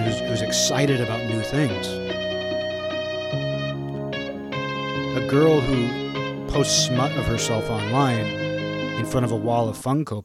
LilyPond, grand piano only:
\new Staff \with { instrumentName = "Grand piano" } { \clef bass \time 4/4 \key des \major \tempo 4 = 74 <ces, ces>16 ges16 ees'16 ges'16 ees'16 ges'16 ees'16 ges'16 <ges, ges>16 ges16 ees'16 ges'16 ees'16 ges'16 ees'16 ges'16 | <des, des>16 aes16 f'16 aes16 des16 aes16 des16 aes16 <des, des>16 aes16 f'16 aes16 des16 aes16 des16 aes16 | <aes,, aes,>16 ees16 des'16 ees'16 aes'16 ees'16 aes'16 ees'16 <aes,, aes,>16 ees16 aes16 c'16 ees'16 c'16 ees'16 c'16 | }